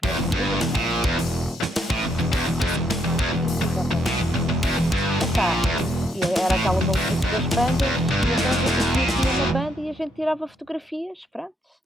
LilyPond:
<<
  \new Staff \with { instrumentName = "Distorted electric guitar" } { \clef bass \time 4/4 \key e \phrygian \tempo 4 = 104 e,16 e,16 g,8 e,16 ais,8 e,16 e,8 r8. a,16 e,16 e,16 | e,16 e,16 f,16 e,16 e,16 e,16 e,16 e,8 e,8 e,16 b,16 e,16 e,16 e,16 | e,16 e,16 g,8 e,16 ais,8 e,16 e,8 r8. a,16 e,16 e,16 | e,16 e,16 f,16 e,16 e,16 e,16 e,16 e,16 g,16 e,16 f,8 e,8 ais,8 |
<e, b, e>8 r2. r8 | }
  \new Staff \with { instrumentName = "Distorted electric guitar" } { \clef bass \time 4/4 \key e \phrygian e,16 e,16 g,8 e,16 ais,8 e,16 e,8 r8. a,16 e,16 e,16 | e,16 e,16 f,16 e,16 e,16 e,16 e,16 e,8 e,8 e,16 b,16 e,16 e,16 e,16 | e,16 e,16 g,8 e,16 ais,8 e,16 e,8 r8. a,16 e,16 e,16 | e,16 e,16 f,16 e,16 e,16 e,16 e,16 e,16 g,16 e,16 f,8 e,8 ais,8 |
<e, b, e>8 r2. r8 | }
  \new Staff \with { instrumentName = "Picked electric bass" } { \clef bass \time 4/4 \key e \phrygian e,,16 e,,16 g,,8 e,,16 ais,,8 e,,16 e,,8 r8. a,,16 e,,16 e,,16 | e,,16 e,,16 f,,16 e,,16 e,,16 e,,16 e,,16 e,,8 e,,8 e,,16 b,,16 e,,16 e,,16 e,,16 | e,,16 e,,16 g,,8 e,,16 ais,,8 e,,16 e,,8 r8. a,,16 e,,16 e,,16 | e,,16 e,,16 f,,16 e,,16 e,,16 e,,16 e,,16 e,,16 g,,16 e,,16 f,,8 e,,8 ais,,8 |
e,,8 r2. r8 | }
  \new DrumStaff \with { instrumentName = "Drums" } \drummode { \time 4/4 <hho bd>8 bd8 <hho sn>16 bd8 bd16 hho8. sn16 <hho sn>16 bd8. | <hho bd>8 bd8 <hho sn>8 bd8 hho4 <hho sn>4 | <hho bd>8 bd8 <hho sn>16 bd8 bd16 hho8. sn16 <hho sn>16 bd8. | <hho bd>8 bd8 <hho sn>8 bd8 tommh16 bd16 sn16 sn16 sn16 sn16 tomfh16 sn16 |
<cymc bd>4 r4 r4 r4 | }
>>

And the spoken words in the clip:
umas miúdas, não é? Éramos as duas no Liceu de Faro, lembro-me bem. Exatamente. Uhum, sim. Epá, e, e era aquela maluquice das bandas, e então eu dizia que tinha uma banda e a gente tirava fotografias, pronto.